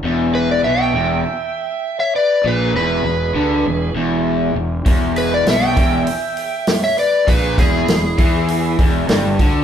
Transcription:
<<
  \new Staff \with { instrumentName = "Electric slide guitar" } { \time 4/4 \key e \mixolydian \tempo 4 = 99 r8 b'16 d''16 e''16 g''2 e''16 d''8 | b'8 b'2 r4. | r8 b'16 d''16 e''16 g''2 e''16 d''8 | b'8 gis'2 r4. | }
  \new Staff \with { instrumentName = "Lead electric guitar" } { \time 4/4 \key e \mixolydian r8 gis'16 b'16 b'16 e''2 cis''16 b'8 | gis'8 gis'2 r4. | r8 gis'16 b'16 b'16 e''2 cis''16 b'8 | gis'8 e'2 r4. | }
  \new Staff \with { instrumentName = "Overdriven electric guitar" } { \clef bass \time 4/4 \key e \mixolydian e,4 b,8 e,8 r2 | ais,8 e,8 e,8 d8 e,8 e,4 e,8 | e,4 b,8 e,8 r2 | ais,8 e,8 e,8 e4 e,8 g,8 d8 | }
  \new Staff \with { instrumentName = "Fingered electric bass" } { \clef bass \time 4/4 \key e \mixolydian e,,4 b,,8 e,,8 r2 | ais,,8 e,,8 e,,8 d,8 e,,8 e,,4 e,,8 | e,,4 b,,8 e,,8 r2 | ais,,8 e,,8 e,,8 e,4 e,,8 g,,8 d,8 | }
  \new DrumStaff \with { instrumentName = "Drums" } \drummode { \time 4/4 r4 r4 r4 r4 | r4 r4 r4 r4 | <hho bd>8 hho8 <hho sn>8 <hho bd>8 hho8 hho8 <hho sn>8 hho8 | <hho bd>8 <hho bd>8 <hho sn>8 <hho bd>8 hho8 <hho bd>8 <hho sn>8 <hho bd>8 | }
>>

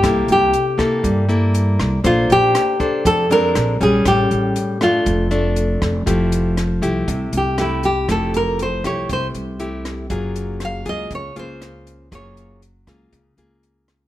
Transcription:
<<
  \new Staff \with { instrumentName = "Nylon-string guitar" } { \time 4/4 \key f \major \tempo 4 = 119 g'8 g'2 r4. | f'8 g'4. a'8 bes'4 aes'8 | g'4. f'2 r8 | r2 r8 g'8 e'8 g'8 |
a'8 bes'8 c''8 des''8 c''8 r4. | r4 f''8 ees''8 des''8 c''4. | des''4 r2. | }
  \new Staff \with { instrumentName = "Nylon-string guitar" } { \time 4/4 \key f \major << { <bes e' a'>4 r8 <bes e' a'>4 <bes e' a'>4. | <d' a' c''>4. <d' a' c''>4 <aes c' d'>4 <g des'>8~ | <g des'>4. <a d'>4 <a d'>4. | <a e' g'>4 r8 <a e' g'>4. <a e' g'>8 r8 |
<a e' g'>4. <a e' g'>4. <a e' g'>4 | <bes f' aes'>4. <bes f' aes'>4 <bes f' aes'>4. | <bes f' aes'>4 r8 <bes f' aes'>4 <bes f' aes'>4. | } \\ { c2 g2 | bes2 f4 r4 | a,2 f,2 | f2 c2 |
f2 c2 | ges2 des2 | ges2 des2 | } >> }
  \new Staff \with { instrumentName = "Upright bass" } { \clef bass \time 4/4 \key f \major c,8 c,8 r4 g,4. c,8 | bes,,8 bes,,8 r4 f,4 bes,,8 bes,,8 | a,,8 a,,8 r4 f,,4. f,,8 | f,,4. c,8 c,8 c,4. |
f,,4. c,8 c,8 c,4. | ges,,4. des,8 des,8 des,4. | ges,,4. des,8 des,8 des,4. | }
  \new DrumStaff \with { instrumentName = "Drums" } \drummode { \time 4/4 <hh bd ss>8 hh8 hh8 <hh bd ss>8 <hh bd>8 hh8 hh8 <hh ss>8 | <hh bd>8 hh8 <hh ss>8 <hh bd>8 <hh bd>8 hh8 <hh ss>8 hh8 | <hh bd ss>8 hh8 hh8 <hh ss>8 <hh bd>8 hh8 hh8 <hh bd ss>8 | <hh bd>8 hh8 <hh ss>8 hh8 <hh bd>8 hh8 <hh ss>8 hh8 |
<hh bd ss>8 hh8 hh8 <hh ss>8 <hh bd>8 hh8 hh8 <hh ss>8 | <hh bd>8 hh8 <hh ss>8 hh8 <hh bd>8 hh8 <hh ss>8 hh8 | <hh bd ss>8 hh8 hh8 <hh bd ss>8 <hh bd>8 hh8 hh8 <hh ss>8 | }
>>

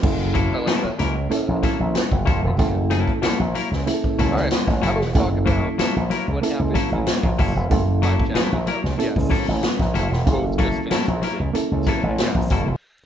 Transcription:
<<
  \new Staff \with { instrumentName = "Clean electric guitar" } { \time 4/4 \key fis \mixolydian \tempo 4 = 94 r8 <fis ais e' a'>8 <fis ais e' a'>8 <fis ais e' ais'>16 r8. <fis ais e' a'>16 r8. <fis ais e' a'>16 r16 | r8 <fis ais e' a'>8 <fis ais e' a'>8 <fis ais e' ais'>16 r8. <fis ais e' a'>16 r8. <fis ais e' a'>8 | r8 <fis ais e' a'>8 <fis ais e' a'>8 <fis ais e' ais'>16 r8. <fis ais e' a'>16 r8. <fis ais e' a'>16 r16 | r8 <fis ais e' a'>8 <fis ais e' a'>8 <fis ais e' ais'>16 r8. <fis ais e' a'>16 r8. <fis ais e' a'>16 r16 |
r8 <fis ais e' a'>8 <fis ais e' a'>8 <fis ais e' ais'>16 r8. <fis ais e' a'>16 r8. <fis ais e' a'>16 r16 | }
  \new Staff \with { instrumentName = "Reed electric piano" } { \time 4/4 \key fis \mixolydian <ais cis' e' a'>4~ <ais cis' e' a'>16 r8. <ais cis' e' a'>4~ <ais cis' e' a'>16 r8. | <a ais cis' e' a'>4~ <a ais cis' e' a'>16 r8. <ais cis' e' gis' a'>4~ <ais cis' e' gis' a'>16 r8. | <a ais cis' e' a'>4~ <a ais cis' e' a'>16 r8. <ais cis' e' a'>4~ <ais cis' e' a'>16 r8. | <a ais cis' e' a'>4~ <a ais cis' e' a'>16 r8. <ais cis' e' a'>4~ <ais cis' e' a'>16 r8. |
<ais cis' e' gis' a'>4~ <ais cis' e' gis' a'>16 r8. <ais cis' e' a'>4~ <ais cis' e' a'>16 r8. | }
  \new Staff \with { instrumentName = "Slap bass" } { \clef bass \time 4/4 \key fis \mixolydian fis,,8. r8. cis,8 r16 ais,,16 r16 ais,,16 r16 fis,,16 fis,,16 e,,16 | fis,,8. r8 ais,,16 r16 cis,16 r8 cis,8 r16 a,,16 fis,,16 e,,16 | fis,,8. r8 ais,,16 r16 cis,16 r16 cis,16 r16 a,,16 r16 ais,,16 fis,,16 e,,16 | fis,,8. r8 ais,,16 r16 cis,16 r16 cis,16 r16 a,,16 r16 ais,,16 fis,,16 e,,16 |
fis,,8. r8 ais,,16 r16 cis,16 r16 cis,16 r16 a,,16 r16 ais,,16 fis,,16 e,,16 | }
  \new DrumStaff \with { instrumentName = "Drums" } \drummode { \time 4/4 <cymc bd>8 <hh bd>8 <hh sn>8 <hh sn>8 hh8 <hh bd sn>8 <hh sn>16 bd16 <hh bd>8 | <hh bd>8 hh16 bd16 <hh sn>8 hh16 sn16 hh16 bd16 <hh bd sn>16 sn16 <hh sn>16 <bd sn>16 hh16 sn16 | <hh bd>8 <hh bd>8 <hh sn>8 <hh sn>8 hh8 <hh bd sn>8 <hh sn>16 bd16 <hh bd>8 | <hh bd>8 hh16 bd16 <hh sn>8 hh16 sn16 hh16 bd16 <hho bd sn>16 sn16 <hh sn>16 <bd sn>16 hh16 sn16 |
<hh bd>8 <hh bd>8 <hh sn>8 <hh sn>8 hh8 <hh bd sn>8 <hh sn>16 bd16 <hh bd>8 | }
>>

